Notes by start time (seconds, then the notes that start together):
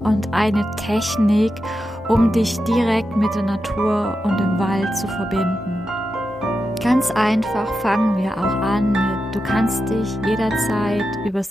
0.01 F2 C3 A3 C4
0.54 F5 C6 F6
0.96 E5 E6
1.08 D5 D6
1.63 C5 A5 C6
2.05 E5 E6
2.16 F2 F3 G#3 B3 D5 B5 D6
2.58 C#5 C#6
2.71 B4 G#5 B5
3.12 C#5 C#6
3.23 D5 B5 D6
3.64 C#5 C#6
3.78 D5 B5 D6
4.03 E5 E6
4.29 A1 F3 A3 C4 F5 C6 F6
4.82 G5 G6
5.08 F5 F6
5.36 E5 E6
5.87 F5 C6 F6
6.14 C5 C6
6.41 A#1 G3 D4 F4 D5 A#5 D6
6.91 C5 C6
7.44 A#4 G5 A#5
7.68 C5 C6
7.93 D5 A#5 D6
8.42 C2 G3 C4 E4 E5 C6 E6
8.95 A5 E6 A6
9.48 C2 G3 C4 E4 G5 E6 G6
10.23 A5 A6
10.51 A#1 G3 C4 E4 A#5 G6 A#6
11.00 A5 A6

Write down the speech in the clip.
und eine Technik, um dich direkt mit der Natur und dem Wald zu verbinden. Ganz einfach fangen wir auch an mit, du kannst dich jederzeit übers